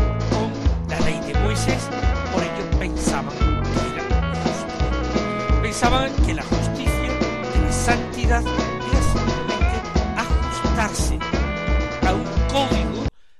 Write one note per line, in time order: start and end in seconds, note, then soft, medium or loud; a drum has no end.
0.00 0.36 A1 loud
0.00 0.63 A2 medium
0.00 0.28 G#3 loud
0.19 snare soft
0.25 snare soft
0.30 0.51 E3 medium
0.30 0.52 A3 medium
0.30 0.52 C#4 loud
0.30 0.51 E4 medium
0.30 snare loud
0.30 hi-hat pedal medium
0.52 0.65 C#4 medium
0.52 0.65 E4 medium
0.52 muted upright bass stroke medium
0.52 snare soft
0.60 snare soft
0.65 1.04 E2 medium
0.65 1.32 E2 medium
0.65 kick loud
0.65 snare soft
0.88 snare soft
0.93 snare soft
0.98 1.20 E3 medium
0.98 1.20 A3 medium
0.98 1.21 C#4 medium
0.98 1.20 E4 medium
0.98 snare loud
0.98 hi-hat pedal medium
1.21 1.34 C#4 medium
1.21 1.34 E4 medium
1.21 muted upright bass stroke medium
1.21 snare soft
1.34 1.73 A1 loud
1.34 2.01 A2 medium
1.34 1.47 B3 loud
1.34 kick loud
1.34 snare soft
1.46 1.59 C#4 loud
1.55 1.68 B3 medium
1.55 snare soft
1.68 1.89 E3 medium
1.68 1.90 A3 medium
1.68 1.81 B3 medium
1.68 1.90 C#4 medium
1.68 1.89 E4 loud
1.68 snare loud
1.68 hi-hat pedal medium
1.79 1.91 C#4 medium
1.90 2.01 B3 medium
1.90 2.04 C#4 medium
1.90 2.03 E4 medium
1.90 muted upright bass stroke medium
1.90 snare soft
1.96 snare soft
2.02 2.43 E2 medium
2.02 2.70 E2 loud
2.02 2.15 B3 medium
2.02 kick loud
2.02 snare soft
2.13 2.28 C#4 medium
2.13 snare soft
2.24 2.36 B3 medium
2.24 snare soft
2.30 snare soft
2.37 2.71 E3 medium
2.37 2.58 E3 medium
2.37 2.59 A3 medium
2.37 2.59 C#4 medium
2.37 2.58 E4 loud
2.37 snare loud
2.37 hi-hat pedal medium
2.59 2.72 C#4 medium
2.59 2.72 E4 medium
2.59 muted upright bass stroke medium
2.59 snare soft
2.72 3.12 B1 medium
2.72 3.39 B2 medium
2.72 kick loud
2.72 snare soft
2.95 snare soft
3.01 snare soft
3.07 3.28 D#3 medium
3.07 3.28 A3 medium
3.07 3.28 B3 medium
3.07 3.28 F#4 loud
3.07 snare loud
3.07 hi-hat pedal medium
3.28 3.42 B3 soft
3.28 3.41 F#4 medium
3.28 muted upright bass stroke medium
3.28 snare soft
3.35 snare soft
3.40 3.80 F#1 medium
3.40 4.08 F#2 loud
3.40 3.61 A4 loud
3.40 kick loud
3.40 snare soft
3.62 3.75 G4 medium
3.62 snare soft
3.70 snare soft
3.74 3.96 D#3 medium
3.74 3.96 A3 loud
3.74 3.96 B3 medium
3.74 3.95 F#4 loud
3.74 3.97 A4 medium
3.74 snare loud
3.74 hi-hat pedal medium
3.96 4.10 B3 medium
3.96 4.09 F#4 medium
3.96 4.09 G4 medium
3.96 muted upright bass stroke medium
3.96 snare soft
4.10 4.76 E2 medium
4.10 4.50 E2 medium
4.10 4.21 B3 loud
4.10 kick loud
4.10 snare soft
4.22 4.35 C#4 medium
4.33 4.44 B3 medium
4.33 snare soft
4.39 snare soft
4.44 4.65 E3 medium
4.44 4.66 G#3 medium
4.44 4.58 B3 medium
4.44 4.66 B3 medium
4.44 4.65 E4 medium
4.44 snare loud
4.44 hi-hat pedal medium
4.56 4.67 C#4 medium
4.66 4.79 B3 medium
4.66 4.78 B3 medium
4.66 4.79 E4 medium
4.66 muted upright bass stroke medium
4.66 snare soft
4.74 snare soft
4.78 5.19 B1 medium
4.78 5.46 B2 medium
4.78 4.90 B3 medium
4.78 kick loud
4.78 snare soft
4.91 5.03 C#4 medium
4.91 snare soft
5.02 5.13 B3 medium
5.02 snare soft
5.09 snare soft
5.13 5.34 E3 medium
5.13 5.80 G#3 loud
5.13 5.35 G#3 medium
5.13 5.35 B3 loud
5.13 5.34 E4 medium
5.13 snare loud
5.13 hi-hat pedal medium
5.35 5.48 B3 medium
5.35 5.48 E4 medium
5.35 muted upright bass stroke medium
5.35 snare soft
5.48 5.64 A1 loud
5.48 6.15 A2 medium
5.48 kick loud
5.48 snare soft
5.70 muted upright bass stroke medium
5.70 snare soft
5.83 6.01 F#1 medium
5.83 6.04 E3 medium
5.83 6.04 A3 medium
5.83 6.04 C#4 medium
5.83 6.03 E4 loud
5.83 snare loud
5.83 hi-hat pedal medium
6.04 6.18 C#4 medium
6.04 6.17 E4 medium
6.04 muted upright bass stroke medium
6.04 snare soft
6.12 snare soft
6.18 6.36 G#1 medium
6.18 6.84 E2 loud
6.18 kick loud
6.18 snare soft
6.39 snare soft
6.46 snare soft
6.51 6.69 A1 medium
6.51 6.73 E3 medium
6.51 6.73 A3 medium
6.51 6.73 C#4 loud
6.51 6.72 E4 loud
6.51 snare loud
6.51 hi-hat pedal medium
6.72 6.87 C#4 medium
6.72 6.86 E4 medium
6.72 muted upright bass stroke medium
6.72 snare soft
6.86 7.26 B1 loud
6.86 7.53 B2 loud
6.86 7.07 D4 loud
6.86 kick loud
6.86 snare soft
7.07 7.20 D4 medium
7.07 snare soft
7.20 7.41 D#3 medium
7.20 7.42 A3 medium
7.20 7.42 B3 medium
7.20 7.45 D4 medium
7.20 7.41 F#4 medium
7.20 snare loud
7.20 hi-hat pedal medium
7.42 8.10 B3 loud
7.42 7.55 B3 medium
7.42 7.55 F#4 medium
7.42 muted upright bass stroke medium
7.42 snare soft
7.49 snare soft
7.55 7.94 F#1 medium
7.55 8.21 F#2 loud
7.55 kick loud
7.55 snare soft
7.77 snare soft
7.84 snare soft
7.88 8.10 D#3 medium
7.88 8.10 A3 medium
7.88 8.11 B3 loud
7.88 8.10 F#4 loud
7.88 snare loud
7.88 hi-hat pedal medium
8.10 8.24 B3 soft
8.10 8.23 F#4 medium
8.10 muted upright bass stroke medium
8.10 snare soft
8.23 8.63 B1 medium
8.23 8.90 B2 medium
8.23 kick loud
8.23 snare soft
8.46 8.59 B4 loud
8.46 snare soft
8.53 snare soft
8.58 8.79 D#3 medium
8.58 8.79 A3 medium
8.58 8.80 B3 loud
8.58 8.79 F#4 medium
8.58 8.79 C#5 medium
8.58 snare loud
8.58 hi-hat pedal medium
8.79 8.93 B3 medium
8.79 8.92 F#4 medium
8.79 8.95 B4 medium
8.79 muted upright bass stroke medium
8.79 snare soft
8.87 snare soft
8.93 9.32 F#1 medium
8.93 9.59 F#2 loud
8.93 9.14 C#5 medium
8.93 kick loud
8.93 snare medium
9.15 9.26 G#4 medium
9.15 snare medium
9.26 9.47 D#3 medium
9.26 9.48 A3 medium
9.26 9.48 B3 medium
9.26 9.46 F#4 medium
9.26 9.47 B4 medium
9.26 snare loud
9.26 hi-hat pedal medium
9.47 9.61 B3 medium
9.47 9.60 F#4 medium
9.47 9.60 B4 loud
9.47 muted upright bass stroke medium
9.47 snare loud
9.60 10.27 E2 medium
9.60 9.81 E2 medium
9.60 9.82 F#4 loud
9.60 kick loud
9.60 snare soft
9.73 snare soft
9.82 9.97 G#4 medium
9.82 muted upright bass stroke medium
9.82 snare soft
9.94 10.16 D#2 medium
9.94 10.16 E3 medium
9.94 10.16 G#3 medium
9.94 10.17 B3 medium
9.94 10.15 E4 medium
9.94 10.20 F#4 medium
9.94 kick medium
9.94 snare loud
9.94 hi-hat pedal medium
10.16 10.30 B3 medium
10.16 10.29 E4 medium
10.16 10.30 E4 medium
10.16 muted upright bass stroke medium
10.16 snare soft
10.29 10.51 D2 medium
10.29 10.96 B2 medium
10.29 10.97 E4 medium
10.29 kick loud
10.29 snare soft
10.41 snare soft
10.51 muted upright bass stroke medium
10.51 snare soft
10.62 10.85 C#2 medium
10.62 10.84 E3 medium
10.62 10.84 G#3 medium
10.62 10.85 B3 medium
10.62 10.83 E4 loud
10.62 kick medium
10.62 snare loud
10.62 hi-hat pedal medium
10.84 10.99 B3 medium
10.84 10.98 E4 medium
10.84 snare soft
10.93 snare soft
10.98 11.19 B1 medium
10.98 11.65 E2 medium
10.98 kick loud
10.98 snare soft
11.20 11.32 E4 loud
11.20 snare soft
11.32 11.54 C#2 medium
11.32 11.66 E3 medium
11.32 11.66 G#3 medium
11.32 11.66 B3 loud
11.32 12.00 D4 loud
11.32 11.67 E4 medium
11.32 kick medium
11.32 snare loud
11.32 hi-hat pedal medium
11.54 muted upright bass stroke medium
11.54 snare soft
11.67 11.88 B1 medium
11.67 12.34 B2 loud
11.67 kick loud
11.67 snare soft
11.79 snare soft
11.89 muted upright bass stroke medium
11.89 snare soft
12.01 12.23 G#1 medium
12.01 12.35 E3 medium
12.01 12.36 G#3 medium
12.01 12.23 B3 medium
12.01 12.36 B3 medium
12.01 12.36 E4 medium
12.01 kick medium
12.01 snare loud
12.01 hi-hat pedal medium
12.23 12.38 G3 medium
12.23 muted upright bass stroke medium
12.23 snare soft
12.31 snare soft
12.36 12.57 A1 medium
12.36 13.03 A2 loud
12.36 12.58 E3 medium
12.36 kick loud
12.36 snare soft
12.59 12.92 E3 medium
12.59 snare soft
12.70 12.92 B1 medium
12.70 12.91 E3 medium
12.70 12.91 A3 medium
12.70 12.92 C#4 loud
12.70 12.90 E4 medium
12.70 kick medium
12.70 snare loud
12.70 hi-hat pedal medium
12.91 13.05 C#4 medium
12.91 13.04 E4 medium
12.91 muted upright bass stroke medium
12.91 snare soft
12.99 snare soft
13.04 13.08 C#2 medium
13.04 13.08 E2 loud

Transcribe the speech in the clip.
con la ley de Moisés, por ello pensaban que eran justos. Pensaban que la justicia, que la santidad era simplemente ajustarse a un código